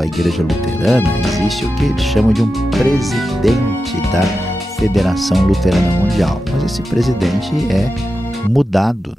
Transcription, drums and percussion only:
0.13 open hi-hat medium
0.31 closed hi-hat soft
0.50 kick loud
0.50 closed hi-hat medium
0.67 closed hi-hat soft
0.87 closed hi-hat medium
1.06 kick medium
1.06 closed hi-hat medium
1.23 snare loud
1.23 closed hi-hat medium
1.42 closed hi-hat soft
1.61 closed hi-hat medium
1.80 kick medium
1.80 closed hi-hat medium
1.99 kick medium
1.99 closed hi-hat medium
2.17 closed hi-hat soft
2.35 closed hi-hat medium
2.54 closed hi-hat soft
2.72 snare loud
2.72 closed hi-hat medium
3.11 open hi-hat medium
3.29 closed hi-hat soft
3.48 kick loud
3.48 closed hi-hat medium
3.85 closed hi-hat medium
4.04 kick medium
4.04 closed hi-hat medium
4.22 snare loud
4.22 closed hi-hat medium
4.60 closed hi-hat medium
4.79 kick medium
4.79 closed hi-hat medium
4.97 kick medium
4.97 closed hi-hat medium
5.35 closed hi-hat medium
5.54 closed hi-hat medium
5.72 snare loud
5.72 closed hi-hat medium
5.90 closed hi-hat soft
6.10 open hi-hat medium
6.28 kick medium
6.28 closed hi-hat soft
6.47 kick loud
6.47 closed hi-hat medium
6.85 closed hi-hat medium
7.03 kick medium
7.03 closed hi-hat soft
7.21 snare medium
7.21 closed hi-hat medium
7.40 closed hi-hat soft
7.59 closed hi-hat soft
7.78 kick medium
7.78 closed hi-hat soft
7.96 kick medium
7.96 closed hi-hat medium
8.34 closed hi-hat medium

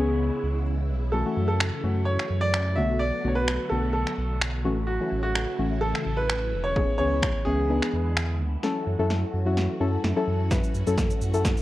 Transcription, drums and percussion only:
1.60 finger snap loud
2.20 finger snap medium
2.54 finger snap loud
3.48 finger snap loud
4.07 finger snap medium
4.42 finger snap loud
5.35 finger snap loud
5.95 finger snap medium
6.29 finger snap loud
6.76 kick loud
7.22 finger snap loud
7.22 kick loud
7.82 finger snap medium
8.17 finger snap loud
8.63 snare medium
9.10 snare medium
9.57 snare medium
10.04 snare medium
10.51 kick loud
10.51 snare medium
10.51 shaker medium
10.63 shaker soft
10.74 shaker soft
10.87 shaker medium
10.97 kick loud
10.97 snare medium
10.97 shaker medium
11.10 shaker medium
11.21 shaker medium
11.34 shaker medium
11.45 kick loud
11.45 snare medium
11.45 shaker medium
11.57 shaker soft

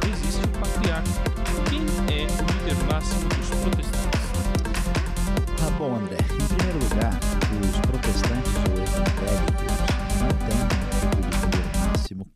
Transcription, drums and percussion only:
0.03 kick loud
0.03 clap loud
0.03 closed hi-hat medium
0.13 cross-stick medium
0.13 closed hi-hat soft
0.23 open hi-hat loud
0.34 closed hi-hat soft
0.44 kick loud
0.44 closed hi-hat medium
0.54 cross-stick soft
0.54 closed hi-hat soft
0.64 open hi-hat loud
0.75 closed hi-hat soft
0.85 kick loud
0.85 cross-stick soft
0.85 clap loud
0.85 closed hi-hat medium
0.95 closed hi-hat soft
1.06 open hi-hat loud
1.16 closed hi-hat soft
1.26 kick loud
1.26 cross-stick medium
1.26 closed hi-hat medium
1.36 closed hi-hat soft
1.47 clap medium
1.47 open hi-hat loud
1.57 closed hi-hat soft
1.67 kick loud
1.67 cross-stick soft
1.67 clap loud
1.67 closed hi-hat medium
1.77 closed hi-hat soft
1.88 open hi-hat loud
1.98 cross-stick soft
1.98 closed hi-hat soft
2.08 kick loud
2.08 closed hi-hat medium
2.19 closed hi-hat soft
2.29 open hi-hat loud
2.39 cross-stick medium
2.39 closed hi-hat soft
2.49 kick loud
2.49 clap loud
2.49 closed hi-hat medium
2.60 closed hi-hat soft
2.70 open hi-hat loud
2.80 cross-stick soft
2.80 closed hi-hat soft
2.90 kick loud
2.90 closed hi-hat medium
3.01 closed hi-hat soft
3.11 cross-stick soft
3.11 open hi-hat loud
3.21 closed hi-hat soft
3.32 kick loud
3.32 clap loud
3.32 closed hi-hat medium
3.42 closed hi-hat soft
3.52 cross-stick medium
3.52 open hi-hat loud
3.62 closed hi-hat soft
3.73 kick loud
3.73 closed hi-hat medium
3.83 closed hi-hat soft
3.93 cross-stick soft
3.93 open hi-hat loud
4.04 closed hi-hat soft
4.14 kick loud
4.14 clap loud
4.14 closed hi-hat medium
4.24 cross-stick soft
4.24 closed hi-hat soft
4.34 open hi-hat loud
4.45 closed hi-hat soft
4.55 kick loud
4.55 closed hi-hat medium
4.65 cross-stick medium
4.65 closed hi-hat soft
4.75 clap medium
4.75 open hi-hat loud
4.86 closed hi-hat soft
4.96 kick loud
4.96 clap loud
4.96 closed hi-hat medium
5.06 cross-stick soft
5.06 closed hi-hat soft
5.16 open hi-hat loud
5.27 closed hi-hat soft
5.37 kick loud
5.37 cross-stick soft
5.37 closed hi-hat medium
5.47 closed hi-hat soft
5.58 open hi-hat loud
5.68 closed hi-hat soft
6.19 kick loud
6.19 closed hi-hat medium
6.30 cross-stick soft
6.30 closed hi-hat soft
6.40 open hi-hat loud
6.50 closed hi-hat soft
6.60 kick loud
6.60 clap loud
6.60 closed hi-hat medium
6.71 closed hi-hat soft
6.81 open hi-hat medium
6.91 cross-stick medium
6.91 closed hi-hat soft
7.01 kick loud
7.01 closed hi-hat medium
7.12 closed hi-hat soft
7.22 open hi-hat loud
7.32 closed hi-hat soft
7.43 kick loud
7.43 cross-stick soft
7.43 clap loud
7.43 closed hi-hat medium
7.53 closed hi-hat soft
7.63 open hi-hat medium
7.73 closed hi-hat soft
7.84 kick loud
7.84 closed hi-hat medium
7.94 closed hi-hat soft
8.04 cross-stick medium
8.04 clap medium
8.04 open hi-hat loud
8.14 closed hi-hat soft
8.25 kick loud
8.25 clap loud
8.25 closed hi-hat medium
8.35 closed hi-hat soft
8.45 open hi-hat loud
8.56 cross-stick soft
8.56 closed hi-hat soft
8.66 kick loud
8.66 closed hi-hat medium
8.76 closed hi-hat soft
8.86 open hi-hat loud
8.97 closed hi-hat soft
9.07 kick loud
9.07 clap loud
9.07 closed hi-hat medium
9.17 cross-stick medium
9.17 closed hi-hat soft
9.27 open hi-hat medium
9.38 closed hi-hat soft
9.48 kick loud
9.48 closed hi-hat medium
9.58 closed hi-hat soft
9.69 cross-stick soft
9.69 open hi-hat loud
9.79 closed hi-hat soft
9.89 kick loud
9.89 clap loud
9.89 closed hi-hat medium
9.99 closed hi-hat soft
10.10 open hi-hat loud
10.20 closed hi-hat soft
10.30 kick loud
10.30 cross-stick medium
10.30 closed hi-hat medium
10.41 closed hi-hat soft
10.51 open hi-hat loud
10.61 closed hi-hat soft
10.71 kick loud
10.71 clap loud
10.71 closed hi-hat medium
10.82 cross-stick soft
10.82 closed hi-hat soft
10.92 open hi-hat loud
11.02 closed hi-hat soft
11.12 kick loud
11.12 closed hi-hat medium
11.23 closed hi-hat soft
11.33 clap medium
11.33 open hi-hat loud
11.43 cross-stick medium
11.43 closed hi-hat soft
11.54 kick loud
11.54 clap loud
11.54 closed hi-hat medium
11.64 closed hi-hat soft
11.74 open hi-hat loud
11.84 closed hi-hat soft
11.95 kick loud
11.95 cross-stick soft
11.95 closed hi-hat medium

